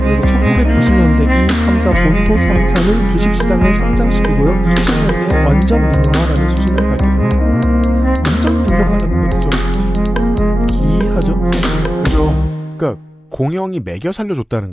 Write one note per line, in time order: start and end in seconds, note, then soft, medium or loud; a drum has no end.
0.00 0.19 C2 loud
0.00 0.21 G#3 medium
0.00 0.23 C4 loud
0.00 0.65 D#4 medium
0.00 0.02 C5 medium
0.00 0.85 C5 medium
0.23 0.46 C2 loud
0.23 0.42 G3 medium
0.23 1.07 C4 medium
0.44 0.54 C3 loud
0.44 0.63 G#3 medium
0.55 0.78 C2 loud
0.65 1.25 A#3 loud
0.65 1.71 D#4 medium
0.76 0.86 C3 loud
0.86 1.41 C2 loud
0.86 1.70 C5 medium
1.08 1.28 C4 medium
1.29 1.47 C4 medium
1.29 1.49 C4 medium
1.39 1.90 D#2 loud
1.50 1.90 A#3 medium
1.50 1.92 C4 medium
1.50 snare loud
1.50 clap loud
1.71 1.92 C5 medium
1.92 2.36 F1 loud
1.92 2.75 F3 medium
1.92 2.11 F3 loud
2.14 2.32 G#3 medium
2.34 2.47 F2 loud
2.34 2.74 F3 medium
2.34 3.40 C4 medium
2.45 2.55 F1 loud
2.55 3.57 F1 loud
2.55 3.39 G#4 loud
2.77 2.97 F3 medium
2.77 snare loud
2.77 clap loud
2.98 3.18 F3 medium
2.98 3.16 G3 medium
3.19 3.60 F3 medium
3.19 3.37 G#3 medium
3.40 3.58 A#3 medium
3.40 4.23 G#4 medium
3.40 cross-stick medium
3.61 3.92 F1 loud
3.61 4.45 F3 medium
3.61 3.80 G#3 loud
3.82 4.01 A#3 medium
3.93 5.16 F1 loud
4.03 4.43 G#3 medium
4.03 5.09 C4 medium
4.24 5.08 G#4 medium
4.24 cross-stick medium
4.45 4.66 F3 medium
4.45 4.64 G3 medium
4.67 4.87 F3 medium
4.67 4.85 F3 medium
4.77 snare medium
4.88 5.06 D#3 medium
4.88 5.31 F3 medium
4.88 snare loud
4.88 clap loud
5.09 5.28 F3 medium
5.09 5.30 G#4 medium
5.09 cross-stick medium
5.30 5.91 C2 loud
5.30 5.49 D#3 loud
5.30 6.13 C4 loud
5.30 closed hi-hat medium
5.52 5.70 G3 medium
5.62 closed hi-hat medium
5.72 6.12 D#3 medium
5.72 6.78 D#4 medium
5.94 6.95 C2 loud
5.94 6.77 C5 medium
5.94 closed hi-hat medium
6.04 closed hi-hat medium
6.14 6.35 C4 medium
6.14 snare loud
6.14 clap loud
6.36 6.54 F3 medium
6.36 6.56 C4 medium
6.36 closed hi-hat medium
6.57 6.75 G3 medium
6.57 6.98 C4 medium
6.57 closed hi-hat medium
6.68 closed hi-hat medium
6.78 6.97 G#3 medium
6.78 7.61 C5 medium
6.78 cross-stick medium
6.99 7.22 C2 loud
6.99 7.18 G3 loud
6.99 7.83 C4 medium
6.99 closed hi-hat medium
7.20 7.30 C3 loud
7.20 7.39 G#3 medium
7.31 7.54 C2 loud
7.31 closed hi-hat medium
7.41 8.01 A#3 loud
7.41 8.47 D#4 medium
7.52 7.62 C3 loud
7.63 8.17 C2 loud
7.63 8.46 C5 medium
7.63 closed hi-hat medium
7.84 8.04 C4 medium
7.84 closed hi-hat medium
8.05 8.23 C4 medium
8.05 8.25 C4 medium
8.15 8.66 D#2 loud
8.15 closed hi-hat medium
8.26 8.66 A#3 medium
8.26 8.68 C4 medium
8.26 snare loud
8.26 clap loud
8.26 closed hi-hat medium
8.47 8.68 C5 medium
8.47 cross-stick medium
8.47 open hi-hat medium
8.68 9.12 F1 loud
8.68 8.87 F3 loud
8.68 9.51 F3 medium
8.68 closed hi-hat medium
8.90 9.08 G#3 medium
9.00 closed hi-hat medium
9.10 9.23 F2 loud
9.10 9.50 F3 medium
9.10 10.16 C4 medium
9.21 9.31 F1 loud
9.31 10.33 F1 loud
9.31 10.15 G#4 medium
9.31 closed hi-hat medium
9.42 closed hi-hat medium
9.53 9.73 F3 medium
9.53 snare loud
9.53 clap loud
9.74 9.94 F3 medium
9.74 9.92 G3 medium
9.74 closed hi-hat medium
9.95 10.36 F3 medium
9.95 10.13 G#3 medium
9.95 closed hi-hat medium
10.06 closed hi-hat medium
10.16 10.35 A#3 medium
10.16 10.99 G#4 medium
10.16 cross-stick medium
10.37 10.68 F1 loud
10.37 11.21 F3 medium
10.37 10.56 G#3 loud
10.37 closed hi-hat medium
10.58 10.77 A#3 medium
10.69 11.92 F1 loud
10.69 closed hi-hat medium
10.79 11.19 G#3 medium
10.79 11.85 C4 medium
11.00 11.84 G#4 medium
11.00 cross-stick medium
11.00 closed hi-hat medium
11.21 11.42 F3 medium
11.21 11.40 G3 medium
11.21 closed hi-hat medium
11.43 11.63 F3 medium
11.43 11.61 F3 medium
11.53 snare medium
11.53 closed hi-hat medium
11.64 11.82 D#3 medium
11.64 12.07 F3 medium
11.64 snare loud
11.64 clap loud
11.64 closed hi-hat medium
11.85 12.04 F3 medium
11.85 12.06 G#4 medium
11.85 cross-stick loud
11.85 closed hi-hat medium
12.06 12.46 C2 loud
12.06 12.26 D#3 medium
12.06 12.26 C4 medium
12.06 12.26 D#4 medium
12.06 12.26 G4 medium
12.06 12.26 C5 medium
12.06 kick loud
12.06 snare loud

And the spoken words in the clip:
그래서 1990년대 이 3사 본토 3사는 주식시장을 상장시키고요. 2000년대에 완전 민영화라는 수순을 밟게 됩니다. 음. 완전 민영화라는 것도 좀 기하죠, 사실. 그죠. 그러니까 공영이 매겨 살려줬다는